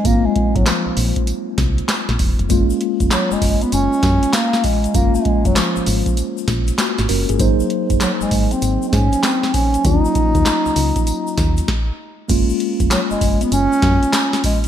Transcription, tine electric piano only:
X:1
M:4/4
L:1/16
Q:"Swing 16ths" 1/4=98
K:Gb
V:1 name="Tine electric piano"
z16 | z16 | z12 [B,G]2 [DB] A- | A z12 z3 |
z16 | z16 |]
V:2 name="Tine electric piano"
[A,B,=CF]16 | [A,B,DF]16 | [A,B,DF]16 | [G,B,E=c]16 |
[G,B,DF]12 z4 | [A,B,DF]16 |]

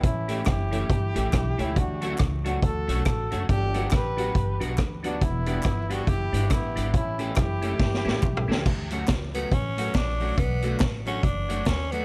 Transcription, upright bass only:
X:1
M:4/4
L:1/8
Q:"Swing" 1/4=139
K:D
V:1 name="Upright bass" clef=bass
A,,,2 F,,,2 G,,, A,,, B,,, C,, | D,,2 C,,2 D,, B,,, A,,, F,,, | G,,,2 A,,,2 G,,, B,,, D,,2 | E,,,2 G,,,2 F,,, G,,, A,,, ^G,,, |
A,,,2 F,,,2 G,,, A,,, B,,, C,, | D,,2 C,,2 A,,,2 _B,,,2 | B,,,2 A,,,2 F,,,2 _E,,2 |]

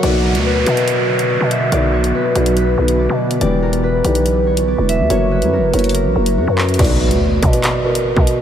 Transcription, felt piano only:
X:1
M:4/4
L:1/16
Q:1/4=142
K:Bm
V:1 name="Felt piano"
[B,,B,Fd]4 z2 [B,,B,Fe]4- [B,,B,Fe] z4 z | [B,,B,Fd]4 z2 [B,,B,Fd]4- [B,,B,Fd] z4 z | [E,B,Gd]4 z2 [E,B,Gd]4- [E,B,Gd] z4 z | [F,F^Ac]4 z2 [F,FAc]4- [F,FAc] z4 z |
[B,,B,Fd]4- [B,,B,Fd] z2 [B,,B,Fd]2 z [B,,B,F^A]4 z2 |]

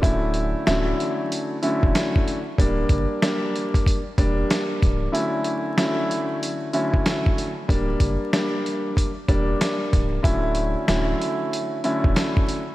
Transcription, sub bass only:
X:1
M:4/4
L:1/16
Q:"Swing 16ths" 1/4=94
K:D
V:1 name="Sub bass" clef=bass
D,,,4 D,,,2 z4 z E,,, z4 | D,,,2 F,,, z6 z E,,,2 z2 C,,,2 | z16 | D,,,2 F,,, z6 z E,,,2 z2 C,,,2 |
D,,,4 D,,,2 z4 z E,,, z4 |]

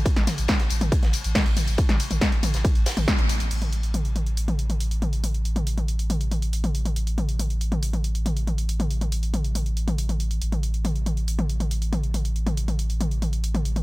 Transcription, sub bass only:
X:1
M:4/4
L:1/16
Q:1/4=139
K:Cmix
V:1 name="Sub bass" clef=bass
z A,,, z A,,, z2 A,,, A,,, z A,,, z A,,, z A,,, A,,, A,,, | z A,,, z A,,, z2 A,,, A,,, z A,,, z A,,, z A,,, A,,, A,,, | A,,,16- | A,,,16- |
A,,,16- | A,,,16 | A,,,16- | A,,,16 |]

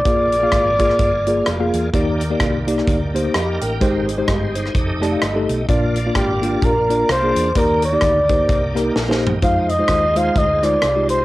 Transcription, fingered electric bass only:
X:1
M:4/4
L:1/8
Q:"Swing" 1/4=128
K:Eb
V:1 name="Fingered electric bass" clef=bass
B,,,2 A,,,2 G,,,2 F,,, _F,, | E,,2 C,,2 D,,2 F,, =A,,, | A,,,2 G,,,2 F,,,2 G,,, _C,, | B,,,2 A,,,2 B,,,2 C,, _F,, |
E,,2 D,,2 C,,2 B,,,2 | F,,2 E,,2 D,,2 C,,2 |]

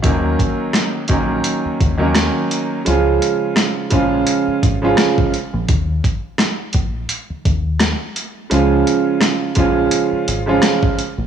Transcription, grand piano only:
X:1
M:4/4
L:1/16
Q:"Swing 16ths" 1/4=85
K:Ebm
V:1 name="Grand piano" clef=bass
[E,G,B,DE]6 [E,G,B,DE]4- [E,G,B,DE] [E,G,B,DE]4- [E,G,B,DE] | [D,F,A,DF]6 [D,F,A,DF]4- [D,F,A,DF] [D,F,A,DF]3 z2 | z16 | [D,F,A,DF]6 [D,F,A,DF]4- [D,F,A,DF] [D,F,A,DF]3 z2 |]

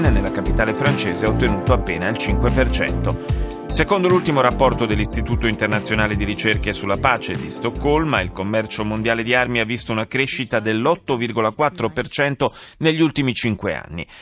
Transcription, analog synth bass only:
X:1
M:4/4
L:1/16
Q:"Swing 16ths" 1/4=74
K:F
V:1 name="Analog synth bass" clef=bass
F,,, z F,,, z3 B,,, z G,, z2 B,,,2 z B,,, z | G,,, z G,,, z3 G,,, z C, C,, z3 C,, C,, z | F,,, z F,,, z3 B,,, z G,, z2 B,,,2 z B,,, z | G,,, z G,,, z3 G,,, z C, C,, C, z4 z |]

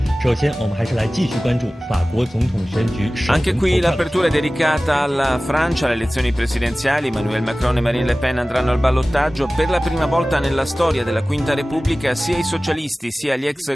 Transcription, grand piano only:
X:1
M:3/4
L:1/16
Q:"Swing" 1/4=127
K:Bm
V:1 name="Grand piano"
[fa]2 f2 d6 e2- | e2 f6 z4 | z8 d2 c2 | B2 c2 B2 ^G2 A2 =G2 |
F6 z2 A2 G2 | ^G2 A2 ^A2 ^B2 d2 e2- | e2 z4 z ^g a g =g f | e d =c B ^A D G A =A c z2 |
z6 ^g2 a2 =g2 |]
V:2 name="Grand piano"
z8 [B,EFG]4- | [B,EFG]2 z8 [B,,E,A,DF]2- | [B,,E,A,DF]4 z6 [C,F,B,E]2- | [C,F,B,E]4 z4 [C,F,B,E]4 |
z12 | [D,G,^B,E]2 z4 [D,G,B,E]2 z4 | [E,A,DF]8- [E,A,DF]2 z2 | [E,A,DF]8- [E,A,DF]2 z2 |
[D,CEG]8- [D,CEG]2 z2 |]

